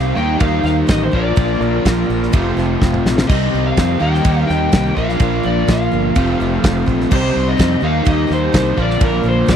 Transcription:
Already playing: C2 C3 D#3 G3 C4 D#4 G4 C5 F5
0.15 D#2 D#3 G3 A#3 C4 D#4 G4 C5 G5
0.40 D#2 D#3 A#3 C4 G4 F5, kick, ride bell
0.63 D#2 A#3 C4 G4 F5, snare
0.87 A1 D#3 A#3 C4 G4 D#5, kick, snare, ride bell
1.03 C5
1.11 A#1 A#2 F3 A#3 D4 F4 A#4 D5, kick
1.36 A#1 A#2 F3 A#3 D4 F4, kick, ride bell
1.60 A#1 A#3 D4 F4
1.85 A#1 F3 A#3 D4 F4, kick, snare, ride bell
2.09 A#1 A#3 D4 F4
2.23 snare
2.32 F1 F2 C3 F3 A3 C4 F4 A4 C5, kick, ride bell
2.57 F1 F3 A3 C4 F4, snare
2.81 F1 F3 A3 C4 F4, kick, snare
2.94 mid tom
3.05 A#1 F3 A3 C4 F4, snare
3.18 snare
3.27 C2 C3 G3 C4 D#4 G4 C5 D#5, kick, crash
3.31 D#3 C4 D#4 G4
3.54 C2 C4 D#4 G4
3.66 F5
3.77 F2 D#3 C4 D#4 G4, kick, snare, ride bell
3.99 D#2 D#3 G3 A#3 C4 D#4 G4 C5 G5
4.15 snare
4.25 D#2 D#3 A#3 C4 G4, kick, ride bell
4.48 D#2 A#3 C4 G4 G5, snare
4.72 C2 D#3 A#3 C4 G4, kick, snare, ride bell
4.96 A#1 A#2 F3 A#3 D4 F4 A#4 D5 F5, kick
5.09 snare
5.20 A#1 A#2 F3 A#3 D4 F4, kick, ride bell
5.44 A#1 A#3 D4 F4 D5
5.68 A#1 F3 A#3 D4 F4 F5, kick, snare, ride bell
5.92 G1 A#3 D4 F4
6.15 F1 F2 C3 F3 A3 C4 F4 A4 C5, kick, ride bell
6.40 F1 F3 A3 C4 F4
6.63 F1 F3 A3 C4 F4, kick, snare, ride bell
6.86 A#1 F3 A3 C4 F4, kick
7.01 snare
7.10 C2 C3 D#3 G3 C4 D#4 G4 C5, kick, crash
7.34 C2 C4 D#4 G4
7.49 D#5
7.57 F2 D#3 C4 D#4 G4, kick, snare, ride bell
7.80 D#2 D#3 G3 A#3 C4 D#4 G4 C5
7.85 F5
8.05 D#2 D#3 A#3 C4 G4, kick, ride bell
8.09 D#5
8.27 D#2 A#3 C4 G4, snare
8.33 C5
8.52 C2 D#3 A#3 C4 G4, kick, snare, ride bell
8.73 A#2 D3 D4 F4 A#4
8.77 A#1 F3 A#3 D4 F4, kick
8.83 D5
8.90 snare
9.00 A#1 A#2 F3 A#3 D4 F4 A#4, kick, ride bell
9.24 A#1 A#3 D4 F4
9.28 C5
9.46 A#1 F3 A#3 D4 F4, kick, snare, ride bell
9.51 D5

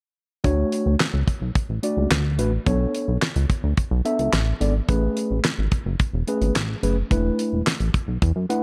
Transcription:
0.44 D2 A3 D4 F#4 C#5, kick, closed hi-hat
0.72 closed hi-hat
0.86 D2
1.00 snare, clap, closed hi-hat
1.14 C#2
1.28 kick, closed hi-hat
1.41 B1
1.55 kick, closed hi-hat
1.69 A1
1.83 A3 D4 F#4 D5, closed hi-hat
1.97 C#2
2.11 D2, snare, clap, closed hi-hat
2.38 A1 A3 D4 F#4 B4, closed hi-hat
2.66 B1 B3 D4 A4 C#5, kick, closed hi-hat
2.95 closed hi-hat
3.08 B1
3.22 snare, clap, closed hi-hat
3.36 C#2, closed hi-hat
3.50 kick, closed hi-hat
3.64 D2
3.77 kick, closed hi-hat
3.91 B1
4.05 B3 D4 A4 E5, closed hi-hat
4.19 C#2, closed hi-hat
4.33 A1, snare, clap, closed hi-hat
4.60 G#1 B3 D4 A4 D5, closed hi-hat
4.88 A1 A3 C#4 G#4 B4, kick, closed hi-hat
5.17 closed hi-hat
5.30 A1
5.44 snare, clap, closed hi-hat
5.58 G#1
5.72 kick, closed hi-hat
5.86 F#1
6.00 kick, closed hi-hat
6.13 E1
6.28 A3 C#4 G#4 B4, closed hi-hat
6.41 G#1, closed hi-hat
6.55 A1, snare, clap, closed hi-hat
6.83 F#1 A3 C#4 G#4 B4, closed hi-hat
7.11 E1 A3 D4 E4 B4, kick, closed hi-hat
7.39 closed hi-hat
7.52 E1
7.66 snare, clap, closed hi-hat
7.80 A1, closed hi-hat
7.94 kick, closed hi-hat
8.08 B1
8.22 E2, kick, closed hi-hat
8.36 F#2
8.49 A3 D4 E4 B4 F#5, closed hi-hat

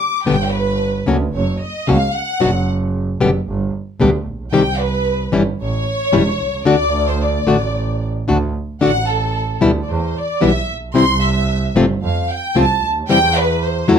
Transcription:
Already playing: D6
0.25 G1 B2 D3 G3 B3 G4 G5
0.52 B4
1.06 D2 C#3 F#3 A#3 C#4 F#4
1.34 F#1 C#5
1.62 D#5
1.87 C#2 C#3 F#3 A#3 C#4 F#4 F5
2.13 F#5
2.40 F#1 B2 F#3 B3 D4 F#4
3.20 F#1 B2 D3 G3 B3 G4
3.47 G1
4.00 D2 B2 D3 G3 B3 G4
4.27 A#1
4.53 C2 C3 D#3 G3 C4 G4 G5
4.80 B4
5.32 G1 E3 G3 C#4 E4
5.60 A1 C#5
6.12 E1 E3 G3 C#4 E4
6.40 C2
6.65 D2 D3 A3 D4 F#4 D5
7.08 C5
7.21 D5
7.46 A1 D3 A3 D4 F#4
8.28 D2 D3 A3 D4 F#4
8.81 A1 D3 A3 D4 F#4 F#5
9.08 A4
9.61 D2 B2 E3 G3 B3 E4
9.82 D5
9.89 E2 C5
10.17 D5
10.41 B1 B2 E3 G3 B3 E4 E5
10.69 A#1
10.94 C2 C3 E3 G3 C4 E4 C6
11.22 E5
11.76 G1 C3 F3 A3 C4 F4
12.02 F2 F5
12.30 G5
12.55 C2 C3 F3 A3 C4 F4 A5
12.82 D2
13.09 E2 C3 E3 G3 C4 E4 G5
13.37 B4
13.63 C5
13.88 E2 D3 F#3 A3 E4 F#4

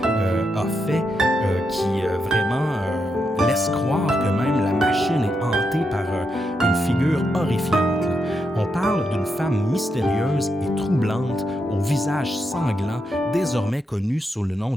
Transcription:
0.03 A2 E5 E6
0.32 E3
0.61 G3
0.92 A3
1.20 C4 A5 A6
1.50 A4
1.78 G4
2.05 A4
2.31 G4 G5 G6
2.61 A4
2.87 C4
3.14 A3
3.39 G2 D5 D6
3.67 D3
3.92 G3
4.09 E5 E6
4.19 B3
4.46 D4
4.72 F#4
4.81 F#5 F#6
5.00 G4
5.27 B4
5.53 G4 G5 G6
5.81 F#4
6.07 D4
6.34 B3
6.60 F2 F5 F6
6.90 C3
7.17 G3
7.46 A3
7.73 D#4 D#5 D#6
8.01 F4
8.28 G4
8.57 A4
8.83 G4 D5 D6
9.13 F4
9.42 D#4
9.73 A3
10.02 G2 G4 G5
10.35 D3
10.66 G3
10.98 B3
11.29 D4
11.60 E4
11.90 D4
12.22 B3
12.51 D4 G5 B5
12.57 D6 E6
12.82 E4
13.12 D4 D5
13.45 B3

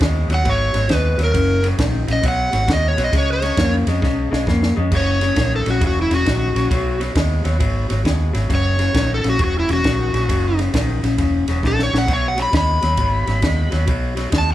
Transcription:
0.01 D#2 B2 G#3, kick, snare, ride
0.28 D#2 B2 F#3, snare, ride
0.34 F#5
0.45 G#1 B2 F#3, kick, ride
0.49 C#5
0.74 G#1 B2 F#3, snare, ride
0.89 D#2 B2 G#3, kick, snare, ride
0.94 B4
1.18 D#2 B2 F#3, snare, ride
1.24 A#4
1.34 F#1 F#2 C#3, kick, ride
1.63 F#2 C#3, snare, ride
1.79 A#1 F#2 D#3, kick, snare, ride
2.07 A#1 F#2 C#3, snare, ride
2.13 D#5
2.23 B1 B2 F#3, kick, snare, ride
2.28 F#5
2.52 G#1 B2 F#3, snare, ride
2.68 D#2 B2 G#3, kick, snare, ride
2.73 D#5
2.88 C#5
2.97 B1 B2 F#3, snare, ride
3.04 D#5
3.13 C#2 C#3 G#3, kick, snare, ride
3.18 C#5
3.33 C#5
3.42 C#3 G#3, snare, ride
3.57 F2 C#3 A#3, kick, snare, ride
3.87 F2 C#3 G#3, snare, ride
4.02 B1 C#3 G#3, kick, snare
4.31 B1 C#3 G#3, snare
4.47 F2 C#3 A#3, kick, snare
4.63 snare
4.76 F2 C#3 G#3
4.92 F#1 F#2 C#3, kick, crash
4.97 C#5
5.21 F#2 C#3, snare, ride
5.36 A#1 F#2 D#3, kick, snare, ride
5.56 A4
5.65 A#1 F#2 C#3, snare, ride
5.70 F#4
5.81 E1 F#2 C#3, kick, ride
5.87 F#4
6.02 E4
6.10 E1 F#2 C#3 F#4, snare, ride
6.26 A#1 F#2 D#3, kick, snare, ride
6.55 A#1 F#2 C#3, snare, ride
6.71 B1 B2 F#3, kick, snare, ride
7.00 B2 F#3, snare, ride
7.15 D#2 B2 G#3, kick, snare, ride
7.44 D#2 B2 F#3, snare, ride
7.59 G#1 B2 F#3, kick, ride
7.89 G#1 B2 F#3, snare, ride
8.05 D#2 B2 G#3, kick, snare, ride
8.33 G#1 B2 F#3, snare, ride
8.49 F#1 F#2 C#3, kick, snare, ride
8.55 C#5
8.79 F#2 C#3, snare, ride
8.94 A#1 F#2 D#3, kick, snare, ride
9.14 A4
9.24 A#1 F#2 C#3, snare, ride
9.29 F#4
9.39 E1 F#2 C#3, kick, ride
9.44 F#4
9.60 E4
9.68 E1 F#2 C#3, snare, ride
9.73 F#4
9.83 A#1 F#2 D#3, kick, snare, ride
10.13 A#1 F#2 C#3, snare, ride
10.29 F#1 F#2 C#3, kick, snare, ride
10.59 F#2 C#3, snare, ride
10.73 A#1 F#2 D#3, kick, snare, ride
11.03 A#1 F#2 C#3, snare, ride
11.18 E1 F#2 C#3, kick, snare, ride
11.48 E1 F#2 C#3, snare, ride
11.63 A#1 F#2 D#3, kick, snare
11.67 A4
11.79 C#5, snare
11.93 A#1 F#2 C#3, snare
11.98 F#5
12.08 B1 B2 F#3, kick, snare, ride
12.13 C#5
12.28 F#5
12.37 B2 F#3, snare, ride
12.42 B5
12.53 D#2 B2 G#3, kick, snare, ride
12.57 B5
12.82 D#2 B2 F#3, snare, ride
12.97 G#1 B2 F#3, kick, ride
13.27 G#1 B2 F#3, snare, ride
13.42 D#2 B2 G#3, kick, snare, ride
13.71 D#2 B2 F#3, snare, ride
13.87 B1 B2 F#3, kick, ride
14.16 B2 F#3, snare, ride
14.32 D#2 B2 G#3, kick, snare, ride
14.38 A5

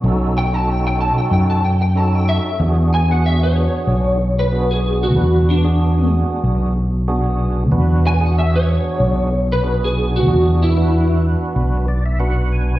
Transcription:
0.04 B1 C#4 D#4 F#4 A4
0.38 G5
0.53 C#4 D#4 F#4 A4 A5
0.69 G5
0.87 G5
1.01 A5
1.18 G5
1.31 F#2 G5
1.50 A5
1.65 G5
1.82 G5
1.95 C#4 D#4 F#4 A4 A5
2.15 G5
2.29 E5
2.60 E2 B3 D4 F#4 G#4
2.94 G#5
3.08 B3 D4 F#4 G#4 F#5
3.26 E5
3.43 C#5
3.87 B1
4.39 B4
4.52 B3 D4 F#4 G#4
4.71 G#4
5.03 F#4
5.16 E2 B3 D4 F#4 B4
5.50 D4
5.64 B3 D4 F#4 G#4
6.44 B1
7.08 B3 D4 F#4 G#4
7.71 E2 B3 D4 F#4 B4
8.07 G#5
8.20 B3 D4 F#4 G#4 F#5
8.38 E5
8.56 C#5
9.00 B1
9.52 B4
9.63 B3 D4 F#4 G#4
9.84 G#4
10.16 F#4
10.28 E2 B3 D4 F#4 G#4
10.63 E4
10.77 B3 D4 F#4 B4
11.56 B1
11.88 D5
12.06 E5
12.19 B3 D4 F#4 B4 F#5
12.52 G#5

